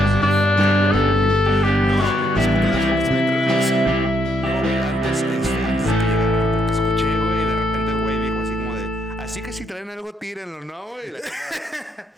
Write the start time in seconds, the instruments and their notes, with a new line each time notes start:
Already playing: fingered electric bass G1, clean electric guitar G2 D3, steel-string acoustic guitar G3 B3 D4 G4, tenor saxophone D4
0.06 muted clean electric guitar stroke
0.22 fingered electric bass G2, steel-string acoustic guitar G3 B3 D4 G4, tenor saxophone D4
0.58 clean electric guitar G2 D3 G3 B3 D4 G4
0.92 fingered electric bass G1, clean electric guitar G3 B3 D4, tenor saxophone A4
0.96 clean electric guitar G4
1.12 muted clean electric guitar stroke
1.28 steel-string acoustic guitar G3 B3 D4 G4
1.46 clean electric guitar G3 B3 D4 G4
1.63 clean electric guitar G3 B3, tenor saxophone G4, steel-string acoustic guitar G4
1.67 clean electric guitar D4 G4
2.00 clean electric guitar G2 D3 G3 B3 D4 G4, tenor saxophone F#4
2.36 fingered electric bass A1, clean electric guitar G3 B3 D4 G4, tenor saxophone E4
2.55 clean electric guitar G3 B3 D4 G4
2.73 fingered electric bass C2, clean electric guitar C3 G3 C4 E4 G4, steel-string acoustic guitar E3
2.92 muted clean electric guitar stroke
3.11 fingered electric bass C3, steel-string acoustic guitar G3 C4 E4
3.47 clean electric guitar C3 G3 C4 E4 G4, steel-string acoustic guitar E3
3.85 fingered electric bass C2, clean electric guitar G3 C4 E4 G4
4.06 muted clean electric guitar stroke
4.25 steel-string acoustic guitar E3 G3 C4 E4
4.43 clean electric guitar C4 E4 G4
4.62 clean electric guitar G3 C4 E4 G4
5.01 clean electric guitar C3 G3 C4 E4 G4, steel-string acoustic guitar E3
5.43 fingered electric bass B1, clean electric guitar G3 C4 E4 G4
5.64 clean electric guitar C4 E4 G4
5.84 fingered electric bass A1, clean electric guitar A2 E3 A3 C#4, tenor saxophone A4
5.88 steel-string acoustic guitar E4, clean electric guitar A4